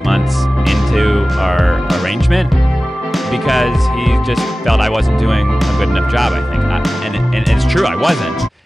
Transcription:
Already playing: C6
0.03 C2 D3 G#3 C4 F4 D5 G#5
0.34 D6
0.55 C2 D3 G#3 C4 F4
0.66 C2 D3 G#3 C4 F4, snare
0.96 F6
1.30 snare
1.59 G1 C2 D3 G#3 C4 F4, kick
1.90 snare
2.21 B1, kick
2.51 C2 E3 A3 C4 G4 E5 A5 C6, kick
2.83 D6
3.00 E3 A3 C4 G4
3.14 E3 A3 C4 G4, snare
3.45 G1 C6
3.75 kick
4.03 A1 E3 A3 C4 G4, kick
4.34 E3 A3 C4 G4, snare
4.67 E3 A3 C4 G4, kick
4.99 C2 D3 A3 C4 F4 D5 C6
5.29 D6
5.47 D3 A3 C4 F4
5.61 D3 A3 C4 F4, snare
5.91 F6
6.25 snare
6.52 G1 D3 A3 C4 F4
6.85 snare
7.16 B1
7.46 C2 C3 G3 B3 E4 G5 C6, kick, closed hi-hat
7.77 D6, shaker
7.95 C3 G3 B3 E4
8.07 C3 G3 B3 E4, snare, closed hi-hat
8.39 A1 C6, shaker

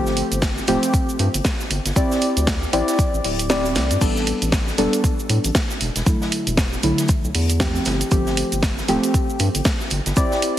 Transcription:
Already playing: G1 F3 A3 C4 G4
0.06 snare, shaker
0.17 open hi-hat, shaker
0.32 G1, closed hi-hat, shaker
0.42 kick, snare, closed hi-hat, shaker
0.57 snare, shaker
0.67 D1 F3 A3 C4 G4, snare, open hi-hat, shaker
0.83 closed hi-hat, shaker
0.94 kick, closed hi-hat, shaker
1.09 shaker
1.19 G2, open hi-hat, shaker
1.34 G1, closed hi-hat, shaker
1.44 kick, snare, closed hi-hat, shaker
1.60 snare, shaker
1.71 G1, open hi-hat, shaker
1.85 G1, snare, closed hi-hat, shaker
1.96 C4 E4 G4 D5, kick, closed hi-hat, shaker
2.12 snare, shaker
2.22 open hi-hat, shaker
2.37 D2, closed hi-hat, shaker
2.47 kick, snare, closed hi-hat, shaker
2.63 shaker
2.73 A1 C4 E4 G4 D5, open hi-hat, shaker
2.88 snare, closed hi-hat, shaker
2.99 kick, closed hi-hat, shaker
3.14 A1, shaker
3.24 D1, open hi-hat
3.39 closed hi-hat, shaker
3.50 C4 E4 G4 D5, snare, open hi-hat, shaker
3.65 closed hi-hat, shaker
3.75 C2, snare, open hi-hat, shaker
3.91 G2, closed hi-hat, shaker
4.01 A1 G3 B3 D4 A4, kick, closed hi-hat, crash, shaker
4.17 snare, shaker
4.27 open hi-hat, shaker
4.42 A1, closed hi-hat, shaker
4.52 kick, snare, closed hi-hat, shaker
4.68 snare, shaker
4.78 E1 G3 B3 D4 A4, snare, open hi-hat, shaker
4.93 closed hi-hat, shaker
5.04 kick, closed hi-hat, shaker
5.19 shaker
5.29 A2, open hi-hat, shaker
5.44 A1, closed hi-hat, shaker
5.55 kick, snare, closed hi-hat, shaker
5.70 snare, shaker
5.81 E1, open hi-hat, shaker
5.96 E1, snare, closed hi-hat, shaker
6.06 D3 F#3 A3 E4, kick, closed hi-hat, shaker
6.22 snare, shaker
6.32 open hi-hat, shaker
6.47 E1, closed hi-hat, shaker
6.57 kick, snare, closed hi-hat, shaker
6.73 shaker
6.83 B1 D3 F#3 A3 E4, open hi-hat, shaker
6.98 snare, closed hi-hat, shaker
7.08 kick, closed hi-hat, shaker
7.24 B1, shaker
7.35 E2, open hi-hat
7.49 closed hi-hat, shaker
7.60 F3 A3 C4 G4, kick, snare, closed hi-hat, shaker
7.75 closed hi-hat, shaker
7.85 G1, snare, open hi-hat, shaker
8.01 closed hi-hat, shaker
8.11 G1 F3 A3 C4 G4, kick, closed hi-hat, shaker
8.26 snare, shaker
8.37 open hi-hat, shaker
8.52 G1, closed hi-hat, shaker
8.63 kick, snare, closed hi-hat, shaker
8.78 snare, shaker
8.88 D1 F3 A3 C4 G4, snare, open hi-hat, shaker
9.03 closed hi-hat, shaker
9.14 kick, closed hi-hat, shaker
9.30 shaker
9.39 G2, open hi-hat, shaker
9.55 G1, closed hi-hat, shaker
9.65 kick, snare, closed hi-hat, shaker
9.81 snare, shaker
9.90 G1, open hi-hat, shaker
10.06 G1, snare, closed hi-hat, shaker
10.16 C4 E4 G4 D5, kick, closed hi-hat, shaker
10.31 snare, shaker
10.42 open hi-hat, shaker

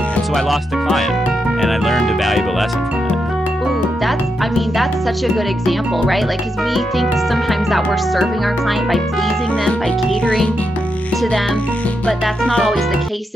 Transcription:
0.00 D2 G#3 G#4 A#4 G#5
0.16 D#2 G#4, low bongo, high conga, short guiro
0.34 F#4 F#5 F#6, low bongo, short guiro
0.53 high bongo, high conga, claves
0.71 C#4 A#4 C#5 C#6, high bongo, high conga
0.90 A#3 A#4 C#5 A#5, high bongo, high conga
1.08 A#1 F#3 F#4 B4 F#5, high conga
1.26 A#4, high bongo, high conga, low conga, claves
1.45 A#3 A#4 A#5, high bongo, high conga, low conga
1.63 D#2, high bongo, low bongo, high conga
1.81 F#3 F#4 G#4 F#5, high bongo, high conga, claves
2.00 F#3 F#4 F#5, high bongo, high conga
2.18 F#4, high bongo, high conga
2.36 A#3 A#4 A#5, high bongo, high conga, claves
2.54 A#1 F4, high conga
2.73 C#4 C#5 C#6, high bongo, high conga
2.91 C#2 A#3 F#4 A#4 A#5, high bongo, high conga, claves
3.10 D#2 F4, high bongo, low bongo, high conga
3.28 F#4 F#5 F#6, high bongo
3.46 high bongo, high conga, claves
3.65 C#4 D#4 C#5 C#6, high bongo, high conga
3.83 A#3 A#4 A#5, high bongo, high conga
4.01 A#1 F#3 F#4 F#5, high conga
4.20 high bongo, high conga, low conga, claves
4.38 A#3 A#4 A#5, high bongo, high conga, low conga
4.56 D#2, high bongo, low bongo, high conga
4.75 F#3 F#4 F#5, high bongo, high conga, claves
4.93 F#3 F#4 F#5, high bongo, high conga
5.11 high bongo, high conga
5.29 A#3 A#4 A#5, high bongo, high conga, claves
5.47 A#1, high conga
5.66 C#4 C#5 C#6, high bongo, high conga
5.84 A#3 A#4 A#5, high bongo, claves
6.02 G#1, high bongo, low bongo, low conga
6.21 F#4 F#5 F#6, high bongo, low conga
6.39 high bongo, high conga, claves
6.57 D#4 A#4 D#5 D#6, high bongo, high conga
6.75 B3 B4 C#5 B5, high bongo, high conga
6.93 D#2 F#3 F#4 B4 F#5, high conga
7.12 A#4, high bongo, high conga, low conga, claves
7.30 B3 G#4 A#4 F#5, high bongo, high conga, low conga
7.48 D#2, high bongo, low bongo, high conga
7.67 F#3 F#4 G#4 F#5, high bongo, high conga, claves
7.85 F#3 F#4 F#5, high bongo, high conga
8.03 F#4, high bongo, high conga
8.21 A#3 A#4 A#5, high bongo, high conga, claves
8.39 A#1 A#4, high conga
8.57 C#4 C#5 C#6, high bongo, high conga
8.75 A#3 A#4 B4 A#5, high bongo, high conga, claves
8.93 D#2 C#5, high bongo, low bongo, high conga
9.12 F#4 G#4 F#5 F#6, high bongo
9.30 high bongo, high conga, long guiro, claves
9.49 C#4 A#4 C#5 C#6, high bongo, high conga
9.67 A#3 A#4 A#5, high bongo, high conga, short guiro
9.84 A#1 F#3 F#4 F#5, high conga, short guiro
10.03 high bongo, high conga, low conga, long guiro, claves
10.21 A#3 A#4 A#5, high bongo, high conga, low conga
10.39 D#2, high bongo, low bongo, high conga, short guiro
10.57 F#3 F#4 F#5, high bongo, high conga, short guiro, claves
10.76 F#3 F#4 F#5, high bongo, high conga, long guiro
10.94 high bongo, high conga
11.12 A#3 A#4 A#5, high bongo, high conga, short guiro, claves
11.29 A#1, high conga, short guiro
11.48 C#4 C#5 C#6, high bongo, high conga, long guiro
11.67 G#1 A#3 A#4 A#5, high bongo, high conga, claves
11.85 A#1, high bongo, low bongo, high conga, short guiro
12.03 F4 F5 F6, high bongo, high conga, short guiro
12.21 high bongo, high conga, long guiro, claves
12.39 A#3 A#4 A#5, high bongo, high conga
12.57 G#3 G#4 D5 G#5, high bongo, high conga, short guiro
12.75 D2 F3 F4 B4 F5, high conga, short guiro
12.94 high bongo, high conga, low conga, long guiro, claves
13.05 A4

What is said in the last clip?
And so I lost a client and I learned a valuable lesson from it. Oh, that's, I mean, that's such a good example, right? Like, because we think sometimes that we're serving our client by pleasing them, by catering to them, but that's not always the case.